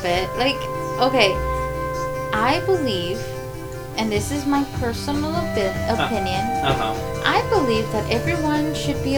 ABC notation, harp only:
X:1
M:4/4
L:1/16
Q:1/4=53
K:Gm
V:1 name="Harp"
[D,,GAc] A G A G D C G A,, A G A G D C G | G,, G D =E D E B E D, G D E D E B E |]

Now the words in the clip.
bit. Like, okay, I believe, and this is my personal opi- opinion. Uh huh. I believe that everyone should be